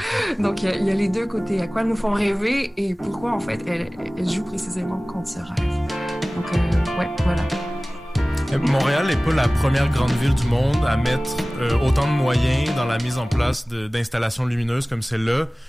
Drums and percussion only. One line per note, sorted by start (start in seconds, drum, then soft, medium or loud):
5.57 kick loud
5.57 closed hi-hat loud
5.90 closed hi-hat medium
6.09 closed hi-hat medium
6.22 snare loud
6.22 closed hi-hat medium
6.53 kick loud
6.53 closed hi-hat medium
6.72 kick loud
6.72 closed hi-hat medium
6.85 closed hi-hat medium
7.18 kick loud
7.18 closed hi-hat medium
7.37 closed hi-hat medium
7.50 snare loud
7.50 snare medium
7.50 closed hi-hat medium
7.84 closed hi-hat medium
8.15 kick loud
8.15 closed hi-hat loud
8.48 closed hi-hat medium
8.67 closed hi-hat medium
8.80 snare loud
8.80 closed hi-hat medium
9.12 kick loud
9.12 closed hi-hat medium
9.30 closed hi-hat medium
9.44 kick loud
9.44 closed hi-hat medium
9.76 closed hi-hat medium
9.96 closed hi-hat medium
10.08 snare loud
10.08 snare medium
10.08 closed hi-hat medium
10.28 kick medium
10.42 closed hi-hat medium
10.74 kick loud
10.74 closed hi-hat loud
11.06 closed hi-hat medium
11.25 closed hi-hat medium
11.38 snare loud
11.38 closed hi-hat medium
11.70 kick loud
11.70 closed hi-hat medium
11.88 kick loud
11.88 closed hi-hat medium
12.02 closed hi-hat medium
12.34 kick medium
12.34 closed hi-hat medium
12.54 closed hi-hat medium
12.66 snare loud
12.66 snare medium
12.66 closed hi-hat medium
13.00 closed hi-hat medium
13.31 kick loud
13.31 closed hi-hat loud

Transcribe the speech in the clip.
donc il y, a les deux côtés, à quoi elles nous font rêver et pourquoi en fait elles, elles jouent précisément contre ce rêve. Donc ouais, voilà. Euh, Montréal n'est pas la première grande ville du monde à mettre euh, autant de moyens dans la mise en place d'installations lumineuses comme celle-là.